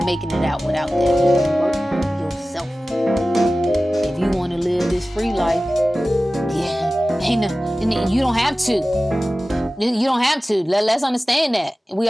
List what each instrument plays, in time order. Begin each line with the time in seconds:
0.01 upright bass G#1, vibraphone A#5, hi-hat pedal, ride
0.30 upright bass C#2, hollow-body jazz guitar F3 G#3 C4, trombone C#4, ride
0.59 upright bass C2, vibraphone D#4 D#5, hi-hat pedal, ride
0.68 upright bass G#1
0.77 upright bass F1, ride
0.87 upright bass G#1, ride
0.91 vibraphone F4 C5 C#5 F5
1.06 vibraphone F4 C5 C#5 F5, kick, crash
1.16 upright bass C#2, hi-hat pedal
1.26 snare
1.35 vibraphone D#4 D#5, snare, ride
1.44 upright bass F2, ride
1.73 upright bass G#2, hi-hat pedal, ride
1.91 hollow-body jazz guitar F3 G#3 C4, muted upright bass stroke
2.02 upright bass G2, ride
2.30 upright bass F2, hi-hat pedal, ride
2.59 upright bass C3, trombone C4, ride
2.87 upright bass A#2, vibraphone E4 A#4 C5 E5, hi-hat pedal, ride
3.06 hollow-body jazz guitar G3 A#3 E4
3.16 upright bass G2, ride
3.20 vibraphone F4 F5
3.35 hollow-body jazz guitar G3 A#3 E4, vibraphone F4 F5, snare, ride
3.45 upright bass E2, hi-hat pedal
3.64 vibraphone D#4 G#4 C5 D#5, ride
3.74 upright bass F2, trombone C4, ride
3.92 snare
4.03 upright bass A#1, hi-hat pedal, ride
4.14 upright bass G#1
4.21 upright bass F1, hollow-body jazz guitar F3 C4 D#4 G#4
4.32 upright bass C2, ride
4.42 upright bass G#1
4.53 upright bass F1
4.61 upright bass G#1, hi-hat pedal
4.79 hollow-body jazz guitar F3 A#3 C#4, snare
4.89 upright bass G1, trombone F4, kick, crash
5.19 vibraphone G5, closed hi-hat
5.37 hollow-body jazz guitar F3 A#3 C#4, vibraphone E5, open hi-hat
5.47 upright bass A#1, vibraphone F5, snare, open hi-hat
5.66 vibraphone D#5, kick
5.76 vibraphone C5, closed hi-hat
5.94 hollow-body jazz guitar E3 A#3 C#4, vibraphone A4, open hi-hat
6.05 upright bass C2, trombone G4, vibraphone A#4, open hi-hat
6.26 vibraphone G4
6.33 hollow-body jazz guitar E3 A#3 C#4, closed hi-hat
6.52 open hi-hat
6.62 upright bass E2, open hi-hat
6.66 vibraphone E5
6.82 vibraphone F5
6.91 vibraphone D#5, closed hi-hat
7.09 hollow-body jazz guitar F3 B3 D#4, vibraphone E5, open hi-hat
7.19 upright bass C#2, trombone F4, open hi-hat
7.23 vibraphone F5
7.48 hollow-body jazz guitar F3 B3 D#4, closed hi-hat
7.66 open hi-hat
7.77 upright bass G#1, open hi-hat
7.95 hollow-body jazz guitar F3 B3 D#4
8.06 upright bass C#2, closed hi-hat
8.24 open hi-hat
8.35 upright bass F#1, trombone F#4, open hi-hat
8.64 vibraphone D#5, closed hi-hat
8.81 upright bass C#2, vibraphone C#5, open hi-hat
8.93 upright bass C#2, vibraphone E5, open hi-hat
9.11 hollow-body jazz guitar F#3 A#3 E4 G#4
9.22 closed hi-hat
9.39 muted upright bass stroke, kick, open hi-hat
9.49 upright bass F1, hollow-body jazz guitar F3 C4 D#4 G#4, trombone G#4, vibraphone F5, kick, crash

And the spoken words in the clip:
making it out without that. You're going to work on yourself. If you want to live this free life, yeah, ain't and you don't have to. You don't have to. Let, let's understand that. We